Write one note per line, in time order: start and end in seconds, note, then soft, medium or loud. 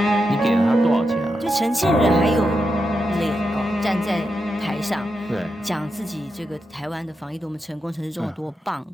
0.00 1.79 G#1 medium
0.00 1.79 G#2 medium
0.00 0.42 G#3 loud
0.00 1.87 G#4 medium
0.00 0.07 G#5 medium
0.00 1.87 A#5 medium
0.07 0.59 G#5 medium
0.39 1.11 A#3 medium
0.39 0.95 C#5 medium
0.73 1.10 B4 medium
1.09 1.69 C#5 medium
1.46 1.83 G#5 medium
1.82 6.51 G#1 medium
1.82 6.52 G#3 medium
1.87 6.56 D#2 medium
1.91 6.60 G#3 medium
1.96 6.65 B3 medium
2.01 6.70 D#4 medium
2.06 6.75 G#4 medium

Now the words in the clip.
你给了他多少钱啊？就陈建仁还有脸哦，站在台上对讲自己这个台湾的防疫多么成功，城市中有多棒。